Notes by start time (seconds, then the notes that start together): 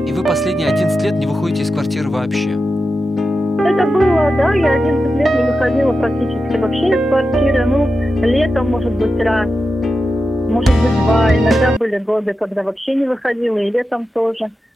Already playing: D#2 A#2 A#3 C4 D#4 G4 C5
0.25 D5
0.67 G#2 D#3 G#3 C4 D#4 G#4 D#5
1.50 G#3 C4 D#4 G#4
2.33 G#3 C4 D#4 G#4
3.17 G#3 C4 D#4 G#4
3.59 G4
3.80 G#4
4.00 D#2 A#2 A#3 C4 D#4 G4 A#4 C5 F5 G5
4.63 A#4
4.83 A#3 C4 D#4 A#4
5.25 D#5
5.66 A#3 C4 D#4 G4
6.50 A#3 C4 D#4 A#4
6.92 C5
7.33 A#1 F2 A#3 D4 F4 G#4 D5
8.16 A#3 D4 F4 G#4
8.99 A#3 D4 F4 A#4
9.83 A#3 D4 F4 G#4
10.66 D#2 A#2 D#3 A#3 C4 D#4 G4 A#4 C5 F5 G5 A#5, kick, floor tom, crash
11.09 D#4 G4 A#4
11.29 floor tom
11.50 A#3 C4 D#4 G4 A#4 C5, snare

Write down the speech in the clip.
И вы последние 11 лет не выходите из квартиры вообще. Это было, да, я 11 лет не выходила практически вообще из квартиры. Ну, летом, может быть, раз, может быть, два. Иногда были годы, когда вообще не выходила, и летом тоже.